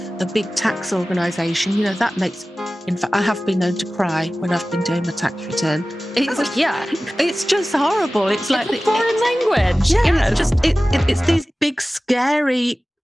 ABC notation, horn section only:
X:1
M:4/4
L:1/16
Q:"Swing 16ths" 1/4=126
K:Fm
V:1 name="Horn section"
z4 z [E,G,CE] z8 z2 | z4 z [A,CFA] z8 z2 | z4 z [A,CFA] z8 z2 | z4 z [A,CFA] z8 z2 |
z4 z [A,CFA] z4 [A,CFA] z4 z | z16 |]